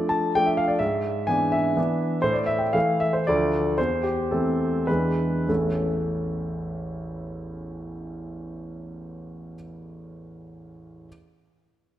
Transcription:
0.00 0.31 F3 soft
0.00 0.31 A3 soft
0.00 0.31 D4 soft
0.00 0.11 D5 medium
0.09 0.34 A5 medium
0.35 0.78 F3 soft
0.35 0.78 A3 medium
0.35 0.78 D4 medium
0.35 0.47 G5 medium
0.46 0.58 E5 medium
0.57 0.70 F5 medium
0.68 0.80 D5 medium
0.79 1.27 G#2 medium
0.79 1.28 E5 medium
1.27 1.73 E3 soft
1.27 1.74 B3 soft
1.27 1.74 D4 soft
1.27 1.53 G#5 medium
1.52 2.23 E5 medium
1.77 2.20 E3 soft
1.77 2.20 B3 medium
1.77 2.20 D4 medium
2.22 2.73 A2 medium
2.22 2.35 C5 medium
2.33 2.47 D5 medium
2.46 2.60 E5 medium
2.58 2.73 G5 soft
2.73 3.23 E3 soft
2.73 3.24 A3 soft
2.73 3.24 E4 soft
2.73 3.01 F5 medium
3.00 3.14 E5 medium
3.13 3.27 C5 medium
3.27 3.77 D2 medium
3.27 3.74 F3 soft
3.27 3.74 A3 soft
3.27 3.75 D4 soft
3.27 3.78 D5 medium
3.78 4.30 E2 medium
3.78 4.03 C5 medium
4.03 4.31 G4 medium
4.31 4.85 E3 soft
4.31 4.85 A3 soft
4.31 4.85 C4 soft
4.31 4.88 A4 soft
4.87 5.47 E2 medium
4.87 5.45 E3 soft
4.87 5.46 G#3 soft
4.87 5.46 D4 soft
4.87 5.49 B4 medium
5.48 9.54 A1 soft
5.48 9.54 E2 soft
5.48 9.54 E3 soft
5.48 9.55 A3 soft
5.48 9.55 C#4 soft
5.48 9.55 E4 soft
5.48 9.55 A4 soft

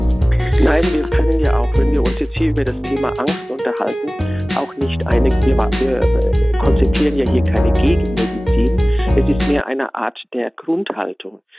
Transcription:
0.00 0.18 B1 medium
0.00 0.18 F#3 medium
0.00 0.18 A#3 medium
0.00 0.19 C#4 medium
0.00 0.19 D#4 medium
0.11 closed hi-hat soft
0.21 0.65 A#1 loud
0.21 kick loud
0.21 closed hi-hat loud
0.40 0.50 F#4 medium
0.40 snare soft
0.40 closed hi-hat soft
0.52 0.80 G#4 medium
0.52 kick medium
0.52 closed hi-hat medium
0.71 closed hi-hat medium
0.82 1.10 F4 medium
0.82 snare loud
0.82 closed hi-hat loud
1.12 1.40 A#4 medium
1.12 kick loud
1.12 closed hi-hat medium
1.32 closed hi-hat medium
1.43 1.61 G#4 medium
1.43 kick medium
1.43 closed hi-hat medium
1.64 1.74 F#4 medium
1.74 2.02 G#1 medium
1.74 2.21 A#4 medium
1.74 kick medium
1.74 closed hi-hat medium
1.95 closed hi-hat soft
2.05 snare loud
2.05 closed hi-hat medium
2.25 closed hi-hat soft
2.36 2.63 A1 loud
2.36 closed hi-hat medium
2.56 closed hi-hat soft
2.67 3.10 G#1 loud
2.67 closed hi-hat medium
2.84 2.95 F#4 medium
2.84 snare soft
2.84 closed hi-hat soft
2.96 3.24 G#4 medium
2.96 closed hi-hat medium
3.16 closed hi-hat medium
3.27 3.55 F#4 medium
3.27 snare loud
3.27 closed hi-hat loud
3.48 closed hi-hat soft
3.59 3.86 A#4 medium
3.59 closed hi-hat medium
3.77 closed hi-hat medium
3.87 4.05 G#4 medium
3.87 closed hi-hat medium
4.08 4.18 F#4 medium
4.08 closed hi-hat soft
4.19 4.46 F#1 loud
4.19 4.47 D#4 medium
4.19 closed hi-hat medium
4.40 closed hi-hat soft
4.49 4.77 F#4 medium
4.49 snare loud
4.49 closed hi-hat medium
4.69 closed hi-hat soft
4.81 5.08 E2 medium
4.81 closed hi-hat medium
5.01 closed hi-hat soft
5.10 5.55 D#2 loud
5.10 6.38 F#3 medium
5.10 6.39 A#3 medium
5.10 6.39 C#4 medium
5.10 6.39 D#4 loud
5.10 kick loud
5.10 closed hi-hat loud
5.30 5.41 F#4 medium
5.30 snare soft
5.30 closed hi-hat soft
5.42 5.70 G#4 medium
5.42 kick medium
5.42 closed hi-hat medium
5.60 closed hi-hat medium
5.72 6.00 F#4 medium
5.72 snare loud
5.72 closed hi-hat medium
6.02 6.30 A#4 medium
6.02 kick loud
6.02 closed hi-hat medium
6.22 closed hi-hat medium
6.33 6.50 G#4 medium
6.33 kick loud
6.33 closed hi-hat medium
6.54 6.62 F#4 medium
6.62 6.92 C#2 medium
6.62 7.20 F#3 medium
6.62 7.21 A#3 medium
6.62 7.21 C#4 medium
6.62 7.21 D#4 medium
6.62 7.10 A#4 medium
6.62 kick medium
6.62 closed hi-hat medium
6.85 closed hi-hat soft
6.95 snare loud
6.95 closed hi-hat medium
7.14 closed hi-hat soft
7.25 7.52 E2 medium
7.25 7.54 F#3 medium
7.25 7.54 A#3 medium
7.25 7.54 C#4 medium
7.25 7.55 D#4 medium
7.25 closed hi-hat medium
7.46 closed hi-hat soft
7.56 8.00 D#2 loud
7.56 8.83 F#3 medium
7.56 8.84 A#3 medium
7.56 8.84 C#4 medium
7.56 8.85 D#4 loud
7.56 kick loud
7.56 closed hi-hat loud
7.75 7.85 F#4 medium
7.75 snare soft
7.75 closed hi-hat soft
7.86 8.14 G#4 medium
7.86 closed hi-hat medium
8.05 closed hi-hat medium
8.17 8.45 F#4 medium
8.17 snare loud
8.17 closed hi-hat loud
8.47 8.75 A#4 medium
8.47 kick loud
8.47 closed hi-hat medium
8.67 closed hi-hat medium
8.78 8.95 G#4 medium
8.78 kick loud
8.78 closed hi-hat medium
8.99 9.09 F#4 medium
9.06 9.61 F#3 medium
9.06 9.61 A#3 medium
9.06 9.61 C#4 medium
9.06 9.36 D#4 medium
9.06 9.61 D#4 loud
9.06 kick medium
9.10 9.36 A#1 medium
9.10 closed hi-hat medium
9.30 closed hi-hat soft
9.40 9.61 F#4 medium
9.40 snare loud
9.40 closed hi-hat medium

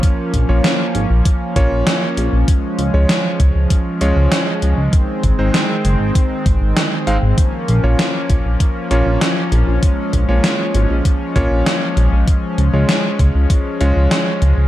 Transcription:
0.00 2.44 F3 medium
0.00 0.45 A#3 medium
0.00 2.44 A#3 medium
0.00 0.45 C#4 medium
0.00 4.89 C#4 medium
0.00 0.45 F4 medium
0.00 0.45 C#5 loud
0.00 kick loud
0.00 closed hi-hat medium
0.34 0.45 A#1 medium
0.34 kick medium
0.34 closed hi-hat medium
0.49 0.60 A#1 medium
0.49 1.52 A#3 medium
0.49 1.52 C#4 medium
0.49 1.52 F4 medium
0.49 1.52 C#5 medium
0.64 snare loud
0.64 closed hi-hat medium
0.95 1.06 G#1 loud
0.95 closed hi-hat medium
1.10 1.22 A#1 medium
1.25 kick loud
1.25 closed hi-hat loud
1.56 1.68 A#1 medium
1.56 2.46 A#3 medium
1.56 2.46 C#4 medium
1.56 2.46 F4 medium
1.56 2.46 C#5 loud
1.56 kick loud
1.56 closed hi-hat medium
1.71 1.83 A#1 medium
1.87 snare loud
1.87 closed hi-hat medium
2.17 2.29 A#1 loud
2.17 closed hi-hat medium
2.33 2.44 A#1 medium
2.48 4.90 F3 medium
2.48 7.34 G#3 medium
2.48 kick loud
2.48 closed hi-hat medium
2.79 2.90 C#2 medium
2.79 closed hi-hat medium
2.94 3.05 C#2 medium
2.94 3.97 G#3 medium
2.94 3.97 C#4 medium
2.94 3.97 F4 medium
2.94 3.97 C#5 medium
3.09 snare loud
3.09 closed hi-hat medium
3.40 3.51 C#2 medium
3.40 kick loud
3.40 closed hi-hat medium
3.55 3.67 C#2 medium
3.70 kick loud
3.70 closed hi-hat loud
4.01 4.12 C#2 loud
4.01 4.91 G#3 medium
4.01 4.91 C#4 medium
4.01 4.91 F4 medium
4.01 4.91 C#5 medium
4.01 closed hi-hat medium
4.16 4.28 C#2 medium
4.32 snare loud
4.32 closed hi-hat loud
4.62 4.74 C#2 loud
4.62 closed hi-hat medium
4.78 4.89 C#2 medium
4.93 7.35 D#3 medium
4.93 7.35 C4 medium
4.93 kick loud
4.93 closed hi-hat medium
5.23 5.35 G#1 loud
5.23 kick medium
5.23 closed hi-hat medium
5.39 5.50 G#1 medium
5.39 6.42 G#3 medium
5.39 6.42 C4 medium
5.39 6.42 D#4 medium
5.39 6.42 C5 medium
5.54 snare loud
5.54 closed hi-hat medium
5.85 5.96 F#1 loud
5.85 closed hi-hat medium
6.00 6.11 G#1 medium
6.15 kick loud
6.15 closed hi-hat medium
6.46 6.57 G#1 medium
6.46 kick loud
6.46 closed hi-hat medium
6.61 6.73 G#1 medium
6.77 snare loud
6.77 closed hi-hat medium
7.07 7.19 G#1 loud
7.07 7.15 G#3 medium
7.07 7.15 C4 medium
7.07 7.15 D#4 medium
7.07 7.15 F5 loud
7.07 closed hi-hat medium
7.22 7.34 G#1 medium
7.38 14.67 F3 medium
7.38 9.80 A#3 medium
7.38 14.67 C#4 medium
7.38 kick loud
7.38 closed hi-hat medium
7.68 7.80 A#1 medium
7.68 closed hi-hat medium
7.84 7.95 A#1 medium
7.84 8.87 A#3 medium
7.84 8.87 C#4 medium
7.84 8.87 F4 medium
7.84 8.87 C#5 medium
7.99 snare loud
7.99 closed hi-hat medium
8.30 8.41 A#1 loud
8.30 kick loud
8.30 closed hi-hat medium
8.45 8.56 A#1 medium
8.60 kick loud
8.60 closed hi-hat medium
8.91 9.02 A#1 medium
8.91 10.25 A#3 medium
8.91 10.25 C#4 medium
8.91 10.25 F4 medium
8.91 10.25 C#5 medium
8.91 closed hi-hat medium
9.06 9.18 A#1 medium
9.21 snare loud
9.21 closed hi-hat medium
9.52 9.64 A#1 loud
9.52 closed hi-hat medium
9.67 9.79 A#1 medium
9.83 14.67 G#3 medium
9.83 kick loud
9.83 closed hi-hat medium
10.13 10.25 A#1 medium
10.13 kick medium
10.13 closed hi-hat medium
10.29 10.40 A#1 medium
10.29 11.32 A#3 medium
10.29 11.32 C#4 medium
10.29 11.32 F4 medium
10.29 11.32 C#5 medium
10.44 snare loud
10.44 closed hi-hat medium
10.74 10.86 G#1 medium
10.74 closed hi-hat medium
10.90 11.01 A#1 medium
11.05 kick loud
11.05 closed hi-hat medium
11.36 11.47 A#1 medium
11.36 12.26 A#3 medium
11.36 12.26 C#4 medium
11.36 12.26 F4 medium
11.36 12.26 C#5 loud
11.36 kick loud
11.36 closed hi-hat medium
11.51 11.62 A#1 medium
11.66 snare loud
11.66 closed hi-hat medium
11.97 12.08 A#1 medium
11.97 closed hi-hat medium
12.12 12.24 A#1 medium
12.28 kick loud
12.28 closed hi-hat medium
12.58 12.70 C#2 medium
12.58 closed hi-hat medium
12.73 12.85 C#2 medium
12.73 13.77 G#3 medium
12.73 13.77 C#4 medium
12.73 13.77 F4 medium
12.73 13.77 C#5 medium
12.89 snare loud
12.89 closed hi-hat medium
13.19 13.31 C#2 medium
13.19 kick loud
13.19 closed hi-hat medium
13.35 13.46 C#2 medium
13.50 kick loud
13.50 closed hi-hat medium
13.81 13.92 C#2 loud
13.81 14.67 G#3 medium
13.81 14.67 C#4 medium
13.81 14.67 F4 medium
13.81 14.67 C#5 loud
13.81 closed hi-hat medium
13.96 14.07 C#2 medium
14.11 snare loud
14.11 closed hi-hat medium
14.42 14.53 C#2 loud
14.42 closed hi-hat medium
14.57 14.67 C#2 medium

